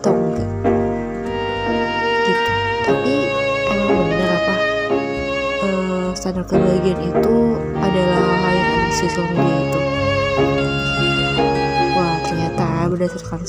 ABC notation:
X:1
M:4/4
L:1/16
Q:1/4=74
K:Dblyd
V:1 name="Violin"
z6 B8 d2- | d4 e4 d6 z2 | z6 B8 d2- | d4 f4 a6 z2 |]
V:2 name="Nylon-string guitar"
z16 | z16 | [E,F,B,EG]6 [B,EG]4 [B,EG]4 [D,F,DFA]2- | [D,F,DFA]6 [DFA]4 [DFA]6 |]
V:3 name="Upright piano"
[B,EFG]3 [B,EFG]4- [B,EFG] [B,EFB]6 [A,DFA]2- | [A,DFA]3 [A,DFA]4- [A,DFA] [A,DFA]8 | [B,EFG]3 [B,EFG]4- [B,EFG] [B,EFG]6 [A,DFA]2- | [A,DFA]3 [A,DFA]4- [A,DFA] [A,DFB]8 |]
V:4 name="Upright piano" clef=bass
E,6 z8 D,2- | D,4 z12 | E,6 z8 D,2- | D,4 z12 |]
V:5 name="Fingered electric bass" clef=bass
z16 | z16 | E,,3 E,,3 E,,8 D,,2- | D,,3 D,,3 D,,8 D,,2 |]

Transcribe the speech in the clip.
atau enggak. Gitu. Tapi emang bener apa uh, standar kebahagiaan itu adalah hal-hal yang ada di sosial media itu wah ternyata berdasarkan